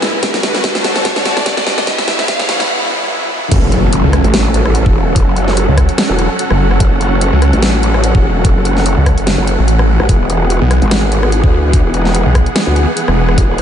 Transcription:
Already playing: supersaw synth E2 B2 G#3 E4, string section E4 B4 G#5, riser
0.02 snare
0.23 supersaw synth D2 D3 A3 F#4, string section F#4, kick, snare, closed hi-hat
0.34 snare
0.43 snare, closed hi-hat
0.55 snare
0.64 kick, snare, closed hi-hat
0.75 string section A5, snare
0.84 string section D5, snare, closed hi-hat
0.96 snare, closed hi-hat
1.05 kick, snare, closed hi-hat
1.16 snare
1.25 snare, closed hi-hat
1.37 snare
1.46 kick, snare, closed hi-hat
1.57 snare
1.67 snare
1.78 snare
1.87 supersaw synth C#2 C#3 B3 E4, string section E4, kick, snare, closed hi-hat
1.98 snare
2.08 snare, closed hi-hat
2.19 snare
2.28 kick, snare, closed hi-hat
2.33 string section C#5
2.39 snare, closed hi-hat
2.49 snare, closed hi-hat
2.60 string section B5, snare, closed hi-hat
3.51 wobble bass F#1, supersaw synth F#3 C#4 A4 F#5, kick, closed hi-hat, crash, impact
3.63 wobble bass F#1
3.72 closed hi-hat
3.93 closed hi-hat
4.04 detuned saw bass C#2
4.13 cross-stick, closed hi-hat
4.24 wobble bass A1, closed hi-hat
4.34 snare, closed hi-hat
4.54 closed hi-hat
4.66 cross-stick
4.75 closed hi-hat
4.86 wobble bass E1, kick
5.16 kick, closed hi-hat
5.27 wobble bass F#1
5.36 closed hi-hat
5.48 snare
5.57 closed hi-hat
5.68 detuned saw bass C#2
5.78 kick, cross-stick, closed hi-hat
5.89 closed hi-hat
5.98 snare, closed hi-hat
6.09 wobble bass E1
6.19 closed hi-hat
6.39 closed hi-hat
6.50 detuned saw bass F#1, cross-stick
6.71 cross-stick
6.80 wobble bass F#1, kick, closed hi-hat
6.92 wobble bass F#1
7.01 closed hi-hat
7.21 closed hi-hat
7.33 detuned saw bass C#2
7.42 cross-stick, closed hi-hat
7.53 wobble bass A1, closed hi-hat
7.63 snare, closed hi-hat
7.83 closed hi-hat
7.94 cross-stick
8.04 closed hi-hat
8.15 wobble bass E1, kick
8.45 kick, closed hi-hat
8.56 wobble bass F#1
8.65 closed hi-hat
8.76 snare
8.86 closed hi-hat
8.97 detuned saw bass C#2
9.06 kick, cross-stick, closed hi-hat
9.18 detuned saw bass F#1, closed hi-hat
9.27 snare, closed hi-hat
9.38 wobble bass F#1
9.47 closed hi-hat
9.59 detuned saw bass A1
9.68 closed hi-hat
9.79 cross-stick
10.00 wobble bass A1, cross-stick
10.09 wobble bass E1, supersaw synth E3 B3 G#4 F#5, kick, closed hi-hat
10.20 wobble bass E1
10.30 closed hi-hat
10.50 closed hi-hat
10.61 detuned saw bass B1
10.71 cross-stick, closed hi-hat
10.82 wobble bass G#1, closed hi-hat
10.91 snare, closed hi-hat
11.12 closed hi-hat
11.23 cross-stick
11.32 closed hi-hat
11.44 wobble bass D2, kick
11.73 kick, closed hi-hat
11.85 wobble bass E1
11.94 closed hi-hat
12.05 snare
12.15 closed hi-hat
12.26 detuned saw bass B1
12.35 kick, cross-stick, closed hi-hat
12.46 closed hi-hat
12.56 snare, closed hi-hat
12.67 wobble bass D2
12.76 closed hi-hat
12.97 closed hi-hat
13.08 detuned saw bass E1, cross-stick
13.29 cross-stick
13.38 wobble bass E1, kick, closed hi-hat
13.49 wobble bass E1

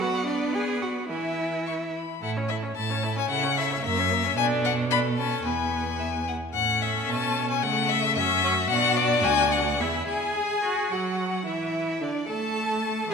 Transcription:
0.00 viola B3, cello F#4, violin D5 F#5
0.27 cello D4, violin D5
0.55 cello G#4, violin G#5
0.82 cello F#4, violin F#5
1.10 viola E3, cello E4, violin E5 G#5
1.66 violin C#6
1.95 violin B5
2.22 cello A2, viola E4, violin A4 F#5
2.37 viola C#4, violin C#5
2.49 viola E4, violin A4 E5
2.63 viola C#4, violin C#5
2.76 cello A2, viola E4, violin A4 A5
2.90 viola C#4, violin C#5
3.03 viola E4, violin A4
3.17 viola C#4, violin C#5 G#5
3.29 cello C#3, viola E4, violin A4 F#5
3.43 viola C#4, violin C#5
3.57 viola E4, violin A4 E5
3.71 viola C#4, violin C#5
3.84 cello F#2, viola A#3, violin A#4 E5
3.98 viola C#4, violin C#5
4.11 viola A#3, violin A#4
4.24 viola C#4, violin C#5
4.37 cello B2, viola D4, violin A4 G#5
4.65 violin F#5
4.91 viola D4, violin A4 B5
5.18 viola C#4, violin A5
5.44 cello E2, viola B3, violin B4 G#5
6.00 violin E5
6.28 violin F#5
6.54 cello A2, viola C#4, violin A4 F#5
6.82 violin E5
7.09 cello B2, violin A5
7.51 violin G#5
7.62 cello C#3, viola A3, violin A4 F#5
7.89 violin E5
8.16 cello F#2, viola C#4, violin F#4 E5
8.44 viola C#4
8.70 cello B2, viola D4, violin F#5
8.97 violin D5
9.24 cello D2, violin G#5
9.52 violin F#5
9.79 cello E2, viola E4, violin G#4 E5
10.07 cello G#4, violin G#5
10.36 viola G#4
10.64 viola F#4
10.92 viola F#3, cello F#4, violin F#5
11.46 viola E3, cello E4, violin E5
12.01 viola D3, cello D4, violin D5
12.29 viola A3, cello A4, violin A5
13.10 cello G#4, violin G#5

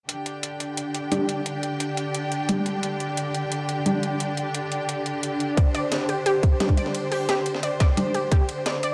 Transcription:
0.09 string section D3 D4 G4 G5, closed hi-hat
0.26 closed hi-hat
0.43 closed hi-hat
0.60 closed hi-hat
0.77 closed hi-hat
0.95 closed hi-hat
1.12 synth stab G3 D4 G4, closed hi-hat
1.29 closed hi-hat
1.46 closed hi-hat
1.63 closed hi-hat
1.80 closed hi-hat
1.97 closed hi-hat
2.15 closed hi-hat
2.32 closed hi-hat
2.49 synth stab G3 D4 G4, closed hi-hat
2.66 closed hi-hat
2.83 closed hi-hat
3.00 closed hi-hat
3.17 closed hi-hat
3.35 closed hi-hat
3.52 closed hi-hat
3.69 closed hi-hat
3.86 synth stab G3 D4 G4, closed hi-hat
4.03 closed hi-hat
4.20 closed hi-hat
4.37 closed hi-hat
4.55 closed hi-hat
4.72 closed hi-hat
4.89 closed hi-hat
5.06 closed hi-hat
5.23 closed hi-hat
5.40 closed hi-hat
5.57 string section C5, synth arpeggio sound D5, kick, closed hi-hat, ride
5.75 synth arpeggio sound D5, closed hi-hat, ride
5.92 snare, closed hi-hat, ride
6.09 synth arpeggio sound G4, closed hi-hat, ride
6.26 synth arpeggio sound G4, closed hi-hat, ride
6.43 kick, closed hi-hat, ride
6.60 synth stab G3 D4 G4, synth arpeggio sound D5, snare, closed hi-hat, ride
6.69 kick, ride
6.77 synth arpeggio sound D5, closed hi-hat, ride
6.86 snare
6.95 closed hi-hat, ride
7.12 synth arpeggio sound G4, closed hi-hat, open hi-hat
7.29 synth arpeggio sound G4, snare, closed hi-hat, ride
7.46 closed hi-hat, ride
7.55 snare
7.63 synth arpeggio sound D5, closed hi-hat, ride
7.80 synth arpeggio sound D5, kick, snare, closed hi-hat, ride
7.97 synth stab G3 D4 G4, closed hi-hat, ride
8.14 synth arpeggio sound G4, closed hi-hat, ride
8.32 synth arpeggio sound G4, kick, closed hi-hat, ride
8.49 closed hi-hat, ride
8.66 synth arpeggio sound D5, snare, closed hi-hat, ride
8.83 synth arpeggio sound D5, closed hi-hat, ride

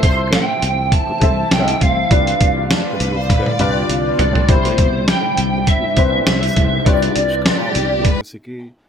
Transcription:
Already playing: ambient pad C3 E3 A3 E4, grand piano C4 E4 A4 C5 E5
0.03 fretless electric bass C2, lead electric guitar C5, kick, closed hi-hat
0.33 lead electric guitar G5, snare, closed hi-hat, tambourine
0.62 fretless electric bass C2, closed hi-hat
0.92 lead electric guitar A5, kick, closed hi-hat
1.21 fretless electric bass C2, grand piano C4 E4 A4 C5 E5, kick, closed hi-hat
1.51 fretless electric bass C2, lead electric guitar G5, snare, closed hi-hat, tambourine
1.68 closed hi-hat
1.81 fretless electric bass C2, lead electric guitar F5, kick, closed hi-hat
2.11 fretless electric bass C2, ambient pad D3 G3 D4 F4, grand piano D4 F4 G4 B4 D5, kick, closed hi-hat
2.27 closed hi-hat
2.41 fretless electric bass C2, kick, closed hi-hat
2.70 violin section A4, snare, closed hi-hat, tambourine
2.87 violin section B4
3.00 fretless electric bass C2, closed hi-hat
3.16 violin section C5
3.30 violin section B4, kick, closed hi-hat, high tom
3.46 violin section D5, high tom
3.59 fretless electric bass C2, grand piano D4 F4 G4 B4 D5, closed hi-hat, mid tom
3.89 fretless electric bass C2, closed hi-hat
4.19 fretless electric bass C2, lead electric guitar D5, closed hi-hat, floor tom
4.35 floor tom
4.48 fretless electric bass C2, ambient pad C3 E4, grand piano C4 E4 G4 C5 B5, lead electric guitar C5, kick, closed hi-hat
4.65 closed hi-hat
4.78 fretless electric bass C2, kick, closed hi-hat
5.08 lead electric guitar G5, snare, closed hi-hat, tambourine
5.37 fretless electric bass C2, closed hi-hat
5.67 lead electric guitar E5, kick, closed hi-hat
5.97 fretless electric bass C2, grand piano C4 E4 G4 B4 C5, kick, closed hi-hat
6.27 fretless electric bass C2, lead electric guitar E5, snare, closed hi-hat, tambourine
6.43 closed hi-hat
6.56 fretless electric bass C2, kick, closed hi-hat
6.86 fretless electric bass C2, ambient pad D3 G3 B3 F4, grand piano D4 F4 G4 B4 C#5, lead electric guitar D5, kick, closed hi-hat
6.94 grand piano D5
7.02 closed hi-hat
7.16 fretless electric bass C2, closed hi-hat
7.46 violin section G4, snare, closed hi-hat, tambourine
7.75 fretless electric bass C2, closed hi-hat
8.05 violin section B4, kick, closed hi-hat

